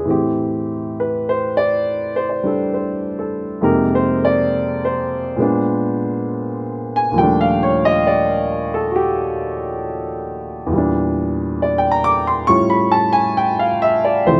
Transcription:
0.00 0.16 G#4 medium
0.05 3.61 A2 medium
0.05 3.62 E3 soft
0.05 3.62 C4 medium
0.10 3.62 G4 medium
1.00 1.27 B4 medium
1.29 1.56 C5 medium
1.57 2.11 D5 medium
2.16 2.73 C5 medium
2.29 2.91 D5 soft
2.44 3.61 G3 soft
2.44 3.62 D4 soft
2.44 3.17 A4 soft
2.74 3.44 C5 medium
3.19 3.80 A4 medium
3.61 5.39 F2 medium
3.61 5.39 C3 soft
3.61 5.37 G#3 medium
3.61 5.39 A#3 medium
3.61 5.39 D#4 soft
3.61 5.40 G4 medium
3.61 3.91 A#4 medium
3.95 4.22 C5 medium
4.25 4.78 D5 medium
4.85 5.67 C5 medium
5.36 7.12 A#2 medium
5.36 7.16 G#3 medium
5.36 7.17 B3 medium
5.42 7.17 D4 medium
6.96 7.13 G#5 medium
7.12 10.69 D#2 medium
7.12 10.69 A#2 medium
7.16 10.71 F3 medium
7.16 10.72 G3 medium
7.16 7.46 G5 medium
7.20 10.73 A3 medium
7.20 10.74 D4 medium
7.41 7.73 F5 medium
7.63 7.83 C#5 medium
7.85 8.02 D#5 medium
8.07 8.76 D5 medium
8.74 8.90 A4 medium
8.92 8.98 F#4 medium
8.96 9.31 G4 medium
10.66 12.46 E2 medium
10.66 12.48 A#2 medium
10.74 12.47 G3 medium
10.78 12.52 D4 medium
11.62 11.80 D5 medium
11.78 11.88 G5 medium
11.91 12.20 A#5 medium
12.04 12.26 D6 loud
12.27 12.44 C6 medium
12.47 14.26 A2 medium
12.47 14.26 G3 medium
12.47 14.26 C#4 medium
12.47 14.26 F4 medium
12.47 12.77 C#6 loud
12.70 13.03 B5 medium
12.92 13.14 A5 medium
13.13 13.31 G#5 medium
13.37 13.66 G5 medium
13.59 13.92 F5 medium
13.82 14.03 E5 medium
14.05 14.22 D5 medium
14.26 14.39 D2 medium
14.26 14.39 C3 soft
14.26 14.39 E3 medium
14.26 14.39 F3 soft
14.26 14.39 C5 medium

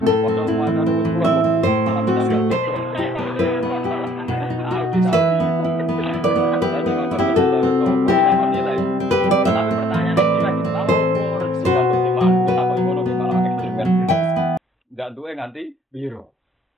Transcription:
0.06 1.63 A2 medium
0.06 1.22 A4 medium
0.28 0.46 C4 soft
0.47 0.85 C4 soft
0.47 1.25 E4 medium
0.67 1.04 E3 soft
0.86 1.25 C4 soft
1.05 1.66 E3 soft
1.24 1.43 C4 soft
1.24 1.63 E4 soft
1.24 1.63 E5 medium
1.44 1.66 C4 soft
1.63 2.50 A2 medium
1.63 2.48 C5 medium
1.86 2.06 C4 soft
2.07 2.30 C4 soft
2.07 2.49 F#4 soft
2.30 2.53 A3 soft
2.51 4.23 B2 medium
2.51 3.37 C5 medium
2.76 2.96 E4 soft
2.97 3.39 E4 soft
2.97 3.84 G4 soft
3.18 3.61 B3 soft
3.39 3.83 E4 soft
3.39 4.67 B4 medium
3.63 4.28 B3 soft
3.84 4.06 E4 soft
3.84 4.24 G4 soft
4.07 4.28 E4 soft
4.28 5.11 B2 medium
4.50 4.70 D#4 soft
4.71 5.08 D#4 soft
4.71 5.09 F#4 soft
4.93 5.13 F#3 soft
5.13 7.32 E3 medium
5.13 6.22 B4 medium
5.13 6.21 E5 loud
5.40 5.87 B3 soft
5.64 6.12 E4 soft
5.89 6.34 B3 soft
6.14 6.61 E4 medium
6.24 6.59 B4 medium
6.24 6.60 D5 medium
6.36 6.85 B3 soft
6.62 7.10 E4 medium
6.62 7.13 G4 medium
6.62 7.15 B4 medium
6.86 7.35 B3 soft
7.11 7.18 E4 medium
7.19 7.36 E4 medium
7.19 7.36 G4 medium
7.36 9.44 C3 medium
7.36 8.04 F#4 medium
7.36 8.05 A4 medium
7.63 8.08 C4 medium
7.86 8.30 G3 medium
8.08 8.53 C4 medium
8.08 9.10 E4 medium
8.08 9.09 G4 medium
8.31 8.77 G3 medium
8.54 8.99 C4 medium
8.78 9.23 G3 medium
9.00 9.48 C4 medium
9.11 9.29 G4 medium
9.11 9.30 B4 medium
9.24 9.48 G3 medium
9.31 9.46 B4 medium
9.31 9.45 D5 loud
9.45 11.62 A2 medium
9.45 10.13 C5 medium
9.45 10.13 E5 loud
9.71 10.16 C4 medium
9.94 10.39 E3 medium
10.17 10.63 C4 medium
10.17 10.85 B4 medium
10.17 10.86 D5 loud
10.40 10.88 E3 medium
10.65 11.14 C4 soft
10.89 11.39 E3 medium
10.89 11.63 A4 medium
10.89 11.63 C5 medium
11.15 11.67 C4 soft
11.40 11.66 E3 soft
11.65 14.04 B2 medium
11.65 12.44 F#4 medium
11.65 12.44 C5 medium
11.93 12.47 B3 soft
12.21 12.76 F#3 soft
12.48 13.04 B3 soft
12.48 13.65 F#4 soft
12.48 13.65 B4 medium
12.77 13.30 F#3 soft
13.06 13.58 B3 soft
13.31 13.84 F#3 soft
13.59 14.10 B3 soft
13.85 14.10 F#3 soft
14.08 14.57 E3 medium
14.08 14.57 E5 medium
14.08 14.57 G5 medium
14.36 14.57 B3 soft

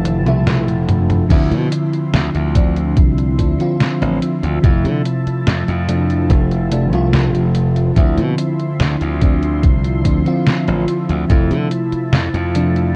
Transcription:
0.00 0.26 F1 medium
0.00 0.20 C3 medium
0.00 0.21 F3 medium
0.00 1.26 F3 medium
0.00 0.21 A3 medium
0.00 0.22 D4 medium
0.00 1.26 E5 medium
0.00 1.27 A5 loud
0.05 closed hi-hat medium
0.05 high tom medium
0.25 0.43 C2 medium
0.25 1.25 C3 medium
0.25 1.25 F3 medium
0.25 1.26 A3 medium
0.25 1.26 E4 loud
0.25 closed hi-hat soft
0.25 mid tom medium
0.46 0.68 C2 medium
0.46 snare loud
0.46 closed hi-hat medium
0.46 mid tom medium
0.68 1.24 F1 loud
0.68 closed hi-hat soft
0.89 closed hi-hat loud
0.89 mid tom loud
1.10 closed hi-hat soft
1.10 mid tom medium
1.29 1.53 D2 loud
1.29 2.50 D3 medium
1.29 2.50 F3 medium
1.29 12.95 F3 medium
1.29 2.51 C4 medium
1.29 2.51 E4 medium
1.29 7.93 E5 medium
1.29 4.60 C6 loud
1.29 kick loud
1.29 closed hi-hat medium
1.29 crash loud
1.51 1.68 B2 loud
1.51 closed hi-hat soft
1.72 closed hi-hat loud
1.93 closed hi-hat soft
2.14 2.31 D2 loud
2.14 snare loud
2.14 closed hi-hat medium
2.35 2.98 D2 medium
2.35 closed hi-hat soft
2.55 3.34 D3 medium
2.55 3.34 F3 medium
2.55 3.34 C4 medium
2.55 3.35 D4 medium
2.55 kick loud
2.55 closed hi-hat medium
2.76 closed hi-hat soft
2.97 3.38 C2 medium
2.97 kick loud
2.97 closed hi-hat medium
3.18 closed hi-hat soft
3.38 3.56 D2 medium
3.38 3.54 D3 medium
3.38 3.54 F3 medium
3.38 3.55 C4 medium
3.38 3.55 D4 medium
3.38 kick medium
3.38 closed hi-hat loud
3.58 4.58 D3 medium
3.58 4.58 F3 medium
3.58 4.59 C4 medium
3.58 4.59 F4 medium
3.58 closed hi-hat soft
3.80 snare loud
3.80 closed hi-hat medium
4.02 4.18 A1 medium
4.02 closed hi-hat soft
4.22 closed hi-hat loud
4.43 4.59 D2 medium
4.43 closed hi-hat soft
4.62 4.86 F2 loud
4.62 5.83 C3 medium
4.62 5.83 F3 medium
4.62 5.84 A3 medium
4.62 5.84 E4 medium
4.62 7.93 A5 loud
4.62 kick loud
4.62 closed hi-hat medium
4.84 5.01 D3 loud
4.84 closed hi-hat soft
5.05 closed hi-hat loud
5.26 muted slap bass stroke soft
5.26 closed hi-hat soft
5.47 5.64 F2 loud
5.47 snare loud
5.47 closed hi-hat medium
5.68 6.32 F2 medium
5.68 closed hi-hat soft
5.88 6.67 C3 medium
5.88 6.67 F3 medium
5.88 6.68 A3 medium
5.88 6.68 D4 medium
5.88 closed hi-hat loud
6.10 closed hi-hat soft
6.30 6.93 F1 medium
6.30 kick loud
6.30 closed hi-hat medium
6.52 closed hi-hat soft
6.71 6.87 C3 medium
6.71 6.88 F3 medium
6.71 6.88 A3 medium
6.71 6.88 D4 medium
6.71 closed hi-hat loud
6.91 7.10 C2 medium
6.91 7.91 C3 medium
6.91 7.92 F3 medium
6.91 7.92 A3 medium
6.91 7.93 F4 loud
6.91 closed hi-hat soft
7.13 7.35 C2 medium
7.13 snare loud
7.13 closed hi-hat medium
7.35 7.90 F1 loud
7.35 closed hi-hat soft
7.55 closed hi-hat loud
7.76 closed hi-hat soft
7.95 8.19 D2 loud
7.95 9.16 D3 medium
7.95 9.17 F3 medium
7.95 9.17 C4 medium
7.95 9.17 E4 loud
7.95 12.95 E5 medium
7.95 11.27 C6 loud
7.95 kick loud
7.95 closed hi-hat medium
8.18 8.34 B2 loud
8.18 closed hi-hat soft
8.38 closed hi-hat loud
8.60 closed hi-hat soft
8.80 8.97 D2 loud
8.80 snare loud
8.80 closed hi-hat medium
9.01 9.65 D2 medium
9.01 closed hi-hat soft
9.21 10.00 D3 medium
9.21 10.01 F3 medium
9.21 10.01 C4 medium
9.21 10.01 D4 medium
9.21 kick loud
9.21 closed hi-hat medium
9.43 closed hi-hat soft
9.63 10.05 C2 medium
9.63 kick loud
9.63 closed hi-hat medium
9.84 closed hi-hat soft
10.04 10.22 D2 medium
10.04 10.21 D3 medium
10.04 10.21 F3 medium
10.04 10.21 C4 medium
10.04 10.21 D4 medium
10.04 kick medium
10.04 closed hi-hat loud
10.25 11.24 D3 medium
10.25 11.25 F3 medium
10.25 11.25 C4 medium
10.25 11.26 F4 loud
10.25 closed hi-hat soft
10.47 snare loud
10.47 closed hi-hat medium
10.68 10.84 A1 medium
10.68 closed hi-hat soft
10.88 closed hi-hat loud
11.09 11.26 D2 medium
11.09 closed hi-hat soft
11.29 11.52 F2 loud
11.29 12.49 C3 medium
11.29 12.50 F3 medium
11.29 12.50 A3 medium
11.29 12.51 E4 loud
11.29 12.95 A5 loud
11.29 kick loud
11.29 closed hi-hat medium
11.51 11.68 D3 loud
11.51 closed hi-hat soft
11.71 closed hi-hat medium
11.92 muted slap bass stroke soft
11.92 closed hi-hat soft
12.13 12.30 F2 loud
12.13 snare loud
12.13 closed hi-hat medium
12.34 12.95 F2 medium
12.34 closed hi-hat soft
12.55 12.95 C3 medium
12.55 12.95 F3 medium
12.55 12.95 A3 medium
12.55 12.95 D4 medium
12.55 closed hi-hat medium
12.76 closed hi-hat soft

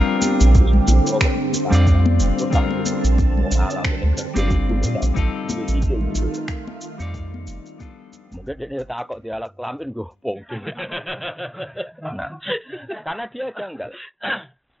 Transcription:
0.00 5.13 D3 medium
0.00 1.67 G3 medium
0.00 1.68 C4 medium
0.00 5.12 C4 medium
0.00 1.69 D4 medium
0.00 1.69 F4 medium
0.00 2.50 G4 medium
0.00 1.70 A#4 medium
0.22 high conga medium
0.22 shaker medium
0.41 0.80 A#1 medium
0.41 muted conga soft
0.41 shaker soft
0.55 kick loud
0.55 shaker soft
0.73 low conga medium
0.88 1.00 A#1 medium
0.88 muted conga medium
0.88 shaker medium
1.07 shaker soft
1.21 finger snap medium
1.21 kick medium
1.21 shaker soft
1.53 muted conga soft
1.53 shaker medium
1.70 2.21 F2 medium
1.70 2.48 G3 medium
1.70 2.49 C4 medium
1.70 2.49 D4 medium
1.70 2.50 F4 medium
1.70 shaker soft
1.75 2.50 D5 loud
1.87 kick loud
1.87 shaker soft
2.06 muted conga medium
2.06 high conga medium
2.19 2.32 F1 medium
2.19 shaker medium
2.39 shaker soft
2.50 4.31 G3 medium
2.50 4.32 C4 medium
2.50 4.32 D4 medium
2.50 4.33 F4 medium
2.50 5.14 A5 medium
2.50 kick loud
2.50 shaker soft
2.55 4.34 A#4 medium
2.70 muted conga medium
2.86 high conga medium
2.86 shaker medium
3.04 3.44 A#1 medium
3.04 shaker soft
3.18 kick loud
3.18 muted conga medium
3.18 shaker soft
3.37 low conga medium
3.52 3.64 A#1 medium
3.52 shaker medium
3.70 shaker soft
3.84 finger snap medium
3.84 kick loud
3.84 muted conga soft
3.84 shaker soft
4.03 4.13 D2 medium
4.18 shaker medium
4.34 4.85 G1 medium
4.34 5.12 G3 medium
4.34 5.13 C4 medium
4.34 5.13 D4 medium
4.34 5.14 F4 medium
4.34 muted conga medium
4.34 shaker soft
4.39 5.14 D5 medium
4.50 kick loud
4.50 shaker soft
4.69 high conga medium
4.83 4.96 A#2 medium
4.83 shaker medium
5.02 5.12 A#1 medium
5.02 muted conga soft
5.02 shaker soft
5.14 5.29 A1 medium
5.14 7.78 D#3 medium
5.14 6.95 G3 medium
5.14 7.78 A3 medium
5.14 6.96 C4 medium
5.14 6.96 D#4 medium
5.14 7.78 F4 loud
5.14 6.97 F4 medium
5.14 kick medium
5.14 shaker soft
5.19 6.97 A4 medium
5.49 muted conga medium
5.49 high conga medium
5.49 shaker medium
5.68 6.08 A1 medium
5.68 shaker soft
5.82 kick loud
5.82 shaker soft
6.01 low conga medium
6.15 6.28 A1 medium
6.15 muted conga soft
6.15 shaker medium
6.34 shaker soft
6.48 finger snap medium
6.48 kick loud
6.48 shaker soft
6.67 muted conga medium
6.81 shaker medium
6.98 7.49 F2 medium
6.98 7.76 G3 medium
6.98 7.76 C4 medium
6.98 7.77 D#4 medium
6.98 7.77 F4 medium
6.98 shaker soft
7.02 7.78 D5 medium
7.14 kick loud
7.14 shaker soft
7.34 muted conga soft
7.34 high conga medium
7.47 7.59 F1 medium
7.47 shaker medium
7.66 shaker soft
7.78 10.41 F3 medium
7.78 9.59 G3 medium
7.78 9.60 B3 medium
7.78 10.41 B3 medium
7.78 9.60 D4 medium
7.78 9.61 F4 medium
7.78 10.41 G4 medium
7.78 kick medium
7.78 muted conga medium
7.78 shaker soft
7.83 9.61 A4 medium
8.13 high conga medium
8.13 shaker medium
8.32 8.71 G1 medium
8.32 shaker soft
8.46 kick medium
8.46 muted conga soft
8.46 shaker soft
8.65 low conga medium
8.79 8.91 G1 medium
8.79 shaker medium
8.98 muted conga medium
8.98 shaker soft
9.12 finger snap medium
9.12 kick medium
9.12 shaker soft
9.31 9.40 B1 medium
9.45 10.19 G2 loud
9.45 shaker medium
9.62 10.39 G3 medium
9.62 10.40 B3 medium
9.62 10.40 D4 medium
9.62 10.41 F4 medium
9.62 muted conga soft
9.62 shaker soft
9.66 10.42 D5 medium
9.78 kick medium
9.78 shaker soft
9.97 high conga medium
10.11 muted conga medium
10.11 shaker medium
10.30 shaker soft

